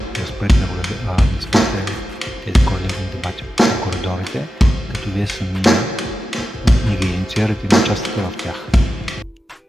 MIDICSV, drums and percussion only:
0, 0, Header, 1, 2, 480
1, 0, Start_track
1, 0, Tempo, 686499
1, 352, Time_signature, 12, 3, 24, 8
1, 6449, End_track
2, 0, Start_track
2, 0, Title_t, "Drums"
2, 104, Note_on_c, 9, 51, 60
2, 174, Note_off_c, 9, 51, 0
2, 346, Note_on_c, 9, 51, 78
2, 347, Note_on_c, 9, 36, 97
2, 416, Note_off_c, 9, 51, 0
2, 417, Note_off_c, 9, 36, 0
2, 587, Note_on_c, 9, 51, 61
2, 657, Note_off_c, 9, 51, 0
2, 827, Note_on_c, 9, 36, 73
2, 828, Note_on_c, 9, 51, 60
2, 897, Note_off_c, 9, 36, 0
2, 898, Note_off_c, 9, 51, 0
2, 1067, Note_on_c, 9, 51, 77
2, 1078, Note_on_c, 9, 38, 92
2, 1137, Note_off_c, 9, 51, 0
2, 1148, Note_off_c, 9, 38, 0
2, 1308, Note_on_c, 9, 51, 60
2, 1378, Note_off_c, 9, 51, 0
2, 1547, Note_on_c, 9, 51, 57
2, 1617, Note_off_c, 9, 51, 0
2, 1782, Note_on_c, 9, 51, 85
2, 1785, Note_on_c, 9, 36, 98
2, 1852, Note_off_c, 9, 51, 0
2, 1855, Note_off_c, 9, 36, 0
2, 2022, Note_on_c, 9, 51, 61
2, 2092, Note_off_c, 9, 51, 0
2, 2261, Note_on_c, 9, 51, 51
2, 2331, Note_off_c, 9, 51, 0
2, 2501, Note_on_c, 9, 51, 74
2, 2512, Note_on_c, 9, 38, 98
2, 2571, Note_off_c, 9, 51, 0
2, 2582, Note_off_c, 9, 38, 0
2, 2743, Note_on_c, 9, 51, 56
2, 2813, Note_off_c, 9, 51, 0
2, 2981, Note_on_c, 9, 51, 49
2, 3051, Note_off_c, 9, 51, 0
2, 3221, Note_on_c, 9, 51, 70
2, 3223, Note_on_c, 9, 36, 95
2, 3291, Note_off_c, 9, 51, 0
2, 3293, Note_off_c, 9, 36, 0
2, 3458, Note_on_c, 9, 51, 52
2, 3528, Note_off_c, 9, 51, 0
2, 3702, Note_on_c, 9, 51, 58
2, 3772, Note_off_c, 9, 51, 0
2, 3943, Note_on_c, 9, 51, 77
2, 3955, Note_on_c, 9, 38, 100
2, 4013, Note_off_c, 9, 51, 0
2, 4025, Note_off_c, 9, 38, 0
2, 4184, Note_on_c, 9, 51, 63
2, 4254, Note_off_c, 9, 51, 0
2, 4424, Note_on_c, 9, 51, 61
2, 4435, Note_on_c, 9, 38, 29
2, 4494, Note_off_c, 9, 51, 0
2, 4505, Note_off_c, 9, 38, 0
2, 4666, Note_on_c, 9, 36, 104
2, 4667, Note_on_c, 9, 51, 90
2, 4736, Note_off_c, 9, 36, 0
2, 4737, Note_off_c, 9, 51, 0
2, 4907, Note_on_c, 9, 51, 63
2, 4977, Note_off_c, 9, 51, 0
2, 5146, Note_on_c, 9, 51, 59
2, 5216, Note_off_c, 9, 51, 0
2, 5386, Note_on_c, 9, 51, 79
2, 5397, Note_on_c, 9, 38, 110
2, 5456, Note_off_c, 9, 51, 0
2, 5467, Note_off_c, 9, 38, 0
2, 5628, Note_on_c, 9, 51, 62
2, 5698, Note_off_c, 9, 51, 0
2, 5867, Note_on_c, 9, 51, 56
2, 5936, Note_off_c, 9, 51, 0
2, 6108, Note_on_c, 9, 36, 95
2, 6108, Note_on_c, 9, 51, 73
2, 6178, Note_off_c, 9, 36, 0
2, 6178, Note_off_c, 9, 51, 0
2, 6347, Note_on_c, 9, 51, 59
2, 6417, Note_off_c, 9, 51, 0
2, 6449, End_track
0, 0, End_of_file